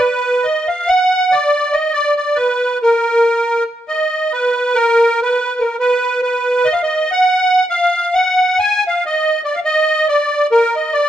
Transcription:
0, 0, Header, 1, 2, 480
1, 0, Start_track
1, 0, Tempo, 425230
1, 26, Time_signature, 9, 3, 24, 8
1, 12517, End_track
2, 0, Start_track
2, 0, Title_t, "Accordion"
2, 0, Program_c, 0, 21
2, 0, Note_on_c, 0, 71, 102
2, 484, Note_on_c, 0, 75, 92
2, 521, Note_off_c, 0, 71, 0
2, 767, Note_off_c, 0, 75, 0
2, 767, Note_on_c, 0, 77, 85
2, 991, Note_on_c, 0, 78, 127
2, 1011, Note_off_c, 0, 77, 0
2, 1488, Note_on_c, 0, 74, 104
2, 1523, Note_off_c, 0, 78, 0
2, 1949, Note_on_c, 0, 75, 91
2, 1979, Note_off_c, 0, 74, 0
2, 2178, Note_on_c, 0, 74, 105
2, 2179, Note_off_c, 0, 75, 0
2, 2423, Note_off_c, 0, 74, 0
2, 2440, Note_on_c, 0, 74, 81
2, 2663, Note_on_c, 0, 71, 94
2, 2680, Note_off_c, 0, 74, 0
2, 3140, Note_off_c, 0, 71, 0
2, 3190, Note_on_c, 0, 70, 99
2, 4103, Note_off_c, 0, 70, 0
2, 4382, Note_on_c, 0, 75, 94
2, 4881, Note_on_c, 0, 71, 102
2, 4882, Note_off_c, 0, 75, 0
2, 5364, Note_on_c, 0, 70, 123
2, 5382, Note_off_c, 0, 71, 0
2, 5873, Note_off_c, 0, 70, 0
2, 5897, Note_on_c, 0, 71, 105
2, 6318, Note_on_c, 0, 70, 75
2, 6346, Note_off_c, 0, 71, 0
2, 6506, Note_off_c, 0, 70, 0
2, 6539, Note_on_c, 0, 71, 107
2, 7009, Note_off_c, 0, 71, 0
2, 7026, Note_on_c, 0, 71, 93
2, 7505, Note_on_c, 0, 75, 122
2, 7535, Note_off_c, 0, 71, 0
2, 7595, Note_on_c, 0, 77, 99
2, 7608, Note_off_c, 0, 75, 0
2, 7697, Note_off_c, 0, 77, 0
2, 7706, Note_on_c, 0, 75, 94
2, 8024, Note_off_c, 0, 75, 0
2, 8032, Note_on_c, 0, 78, 118
2, 8640, Note_off_c, 0, 78, 0
2, 8687, Note_on_c, 0, 77, 111
2, 9191, Note_on_c, 0, 78, 108
2, 9194, Note_off_c, 0, 77, 0
2, 9694, Note_off_c, 0, 78, 0
2, 9699, Note_on_c, 0, 80, 127
2, 9976, Note_off_c, 0, 80, 0
2, 10016, Note_on_c, 0, 77, 92
2, 10205, Note_off_c, 0, 77, 0
2, 10228, Note_on_c, 0, 75, 108
2, 10624, Note_off_c, 0, 75, 0
2, 10662, Note_on_c, 0, 74, 89
2, 10774, Note_on_c, 0, 77, 83
2, 10784, Note_off_c, 0, 74, 0
2, 10836, Note_off_c, 0, 77, 0
2, 10891, Note_on_c, 0, 75, 122
2, 11372, Note_off_c, 0, 75, 0
2, 11381, Note_on_c, 0, 74, 98
2, 11819, Note_off_c, 0, 74, 0
2, 11872, Note_on_c, 0, 70, 117
2, 12139, Note_off_c, 0, 70, 0
2, 12142, Note_on_c, 0, 75, 84
2, 12333, Note_on_c, 0, 74, 98
2, 12345, Note_off_c, 0, 75, 0
2, 12517, Note_off_c, 0, 74, 0
2, 12517, End_track
0, 0, End_of_file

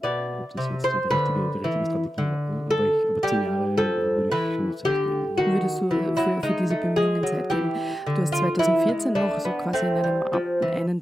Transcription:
0, 0, Header, 1, 2, 480
1, 0, Start_track
1, 0, Tempo, 1067616
1, 502, Time_signature, 4, 2, 24, 8
1, 3382, Tempo, 1111111
1, 4342, Tempo, 1169591
1, 4809, End_track
2, 0, Start_track
2, 0, Title_t, "Lute"
2, 0, Program_c, 0, 24
2, 15, Note_on_c, 0, 74, 79
2, 19, Note_on_c, 0, 47, 60
2, 192, Note_off_c, 0, 47, 0
2, 258, Note_on_c, 0, 48, 59
2, 363, Note_off_c, 0, 74, 0
2, 377, Note_on_c, 0, 72, 85
2, 433, Note_off_c, 0, 48, 0
2, 495, Note_off_c, 0, 72, 0
2, 497, Note_on_c, 0, 50, 64
2, 497, Note_on_c, 0, 71, 89
2, 674, Note_off_c, 0, 50, 0
2, 738, Note_on_c, 0, 52, 63
2, 913, Note_off_c, 0, 52, 0
2, 980, Note_on_c, 0, 50, 58
2, 1202, Note_off_c, 0, 71, 0
2, 1216, Note_on_c, 0, 69, 87
2, 1325, Note_off_c, 0, 50, 0
2, 1449, Note_off_c, 0, 69, 0
2, 1452, Note_on_c, 0, 67, 85
2, 1457, Note_on_c, 0, 55, 65
2, 1632, Note_off_c, 0, 55, 0
2, 1688, Note_off_c, 0, 67, 0
2, 1697, Note_on_c, 0, 69, 81
2, 1700, Note_on_c, 0, 53, 61
2, 1874, Note_off_c, 0, 53, 0
2, 1930, Note_off_c, 0, 69, 0
2, 1940, Note_on_c, 0, 71, 89
2, 1943, Note_on_c, 0, 52, 64
2, 2116, Note_off_c, 0, 52, 0
2, 2172, Note_off_c, 0, 71, 0
2, 2181, Note_on_c, 0, 50, 55
2, 2181, Note_on_c, 0, 67, 80
2, 2354, Note_off_c, 0, 50, 0
2, 2412, Note_off_c, 0, 67, 0
2, 2417, Note_on_c, 0, 66, 71
2, 2421, Note_on_c, 0, 51, 59
2, 2593, Note_off_c, 0, 51, 0
2, 2656, Note_on_c, 0, 52, 61
2, 2763, Note_off_c, 0, 66, 0
2, 2772, Note_off_c, 0, 52, 0
2, 2773, Note_on_c, 0, 64, 76
2, 2776, Note_on_c, 0, 54, 62
2, 2889, Note_off_c, 0, 54, 0
2, 2889, Note_off_c, 0, 64, 0
2, 2891, Note_on_c, 0, 56, 55
2, 2891, Note_on_c, 0, 63, 74
2, 3010, Note_off_c, 0, 56, 0
2, 3014, Note_on_c, 0, 57, 57
2, 3126, Note_off_c, 0, 63, 0
2, 3130, Note_on_c, 0, 68, 85
2, 3132, Note_off_c, 0, 57, 0
2, 3136, Note_on_c, 0, 56, 58
2, 3249, Note_off_c, 0, 56, 0
2, 3251, Note_on_c, 0, 54, 53
2, 3370, Note_off_c, 0, 68, 0
2, 3371, Note_on_c, 0, 67, 68
2, 3373, Note_off_c, 0, 54, 0
2, 3377, Note_on_c, 0, 52, 59
2, 3550, Note_off_c, 0, 52, 0
2, 3616, Note_on_c, 0, 50, 53
2, 3719, Note_off_c, 0, 67, 0
2, 3728, Note_on_c, 0, 65, 73
2, 3789, Note_off_c, 0, 50, 0
2, 3842, Note_off_c, 0, 65, 0
2, 3844, Note_on_c, 0, 64, 73
2, 3849, Note_on_c, 0, 52, 56
2, 3967, Note_off_c, 0, 52, 0
2, 3971, Note_on_c, 0, 56, 54
2, 4081, Note_off_c, 0, 64, 0
2, 4086, Note_on_c, 0, 62, 69
2, 4089, Note_off_c, 0, 56, 0
2, 4089, Note_on_c, 0, 57, 52
2, 4210, Note_off_c, 0, 57, 0
2, 4214, Note_on_c, 0, 59, 49
2, 4329, Note_off_c, 0, 62, 0
2, 4335, Note_off_c, 0, 59, 0
2, 4337, Note_on_c, 0, 60, 67
2, 4342, Note_on_c, 0, 57, 55
2, 4457, Note_off_c, 0, 57, 0
2, 4462, Note_on_c, 0, 55, 48
2, 4577, Note_off_c, 0, 55, 0
2, 4583, Note_on_c, 0, 53, 49
2, 4698, Note_off_c, 0, 53, 0
2, 4702, Note_on_c, 0, 52, 50
2, 4809, Note_off_c, 0, 52, 0
2, 4809, Note_off_c, 0, 60, 0
2, 4809, End_track
0, 0, End_of_file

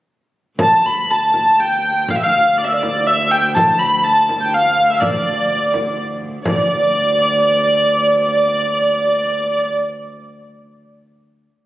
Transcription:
0, 0, Header, 1, 4, 480
1, 0, Start_track
1, 0, Tempo, 497100
1, 565, Time_signature, 3, 2, 24, 8
1, 3442, Tempo, 484262
1, 5842, Tempo, 468384
1, 8242, Tempo, 453172
1, 11766, End_track
2, 0, Start_track
2, 0, Title_t, "Hurdy-gurdy"
2, 0, Program_c, 0, 110
2, 586, Note_on_c, 0, 81, 93
2, 833, Note_off_c, 0, 81, 0
2, 833, Note_on_c, 0, 83, 93
2, 1068, Note_off_c, 0, 83, 0
2, 1068, Note_on_c, 0, 81, 88
2, 1544, Note_off_c, 0, 81, 0
2, 1544, Note_on_c, 0, 79, 87
2, 2032, Note_off_c, 0, 79, 0
2, 2032, Note_on_c, 0, 77, 88
2, 2088, Note_off_c, 0, 77, 0
2, 2088, Note_on_c, 0, 76, 75
2, 2159, Note_off_c, 0, 76, 0
2, 2159, Note_on_c, 0, 77, 84
2, 2490, Note_on_c, 0, 74, 78
2, 2496, Note_off_c, 0, 77, 0
2, 2554, Note_off_c, 0, 74, 0
2, 2554, Note_on_c, 0, 76, 65
2, 2630, Note_off_c, 0, 76, 0
2, 2630, Note_on_c, 0, 74, 83
2, 2965, Note_on_c, 0, 76, 87
2, 2970, Note_off_c, 0, 74, 0
2, 3200, Note_off_c, 0, 76, 0
2, 3200, Note_on_c, 0, 79, 83
2, 3421, Note_on_c, 0, 81, 94
2, 3439, Note_off_c, 0, 79, 0
2, 3667, Note_on_c, 0, 83, 86
2, 3674, Note_off_c, 0, 81, 0
2, 3909, Note_on_c, 0, 81, 89
2, 3918, Note_off_c, 0, 83, 0
2, 4250, Note_off_c, 0, 81, 0
2, 4250, Note_on_c, 0, 81, 60
2, 4278, Note_on_c, 0, 79, 81
2, 4284, Note_off_c, 0, 81, 0
2, 4412, Note_off_c, 0, 79, 0
2, 4412, Note_on_c, 0, 77, 77
2, 4770, Note_off_c, 0, 77, 0
2, 4770, Note_on_c, 0, 76, 71
2, 4794, Note_on_c, 0, 77, 61
2, 4818, Note_off_c, 0, 76, 0
2, 4818, Note_on_c, 0, 76, 66
2, 4827, Note_off_c, 0, 77, 0
2, 4875, Note_on_c, 0, 74, 80
2, 4884, Note_off_c, 0, 76, 0
2, 5834, Note_off_c, 0, 74, 0
2, 6324, Note_on_c, 0, 74, 87
2, 9710, Note_off_c, 0, 74, 0
2, 11766, End_track
3, 0, Start_track
3, 0, Title_t, "Viola da gamba"
3, 0, Program_c, 1, 42
3, 571, Note_on_c, 1, 38, 62
3, 6326, Note_off_c, 1, 38, 0
3, 6332, Note_on_c, 1, 38, 64
3, 9719, Note_off_c, 1, 38, 0
3, 11766, End_track
4, 0, Start_track
4, 0, Title_t, "Frame drum"
4, 568, Note_on_c, 9, 64, 73
4, 665, Note_off_c, 9, 64, 0
4, 1292, Note_on_c, 9, 64, 55
4, 1388, Note_off_c, 9, 64, 0
4, 2013, Note_on_c, 9, 64, 71
4, 2109, Note_off_c, 9, 64, 0
4, 2732, Note_on_c, 9, 64, 59
4, 2829, Note_off_c, 9, 64, 0
4, 3440, Note_on_c, 9, 64, 83
4, 3539, Note_off_c, 9, 64, 0
4, 4162, Note_on_c, 9, 64, 58
4, 4261, Note_off_c, 9, 64, 0
4, 4882, Note_on_c, 9, 64, 80
4, 4981, Note_off_c, 9, 64, 0
4, 5119, Note_on_c, 9, 64, 23
4, 5218, Note_off_c, 9, 64, 0
4, 5597, Note_on_c, 9, 64, 58
4, 5696, Note_off_c, 9, 64, 0
4, 6080, Note_on_c, 9, 64, 25
4, 6183, Note_off_c, 9, 64, 0
4, 6322, Note_on_c, 9, 64, 78
4, 6425, Note_off_c, 9, 64, 0
4, 11766, End_track
0, 0, End_of_file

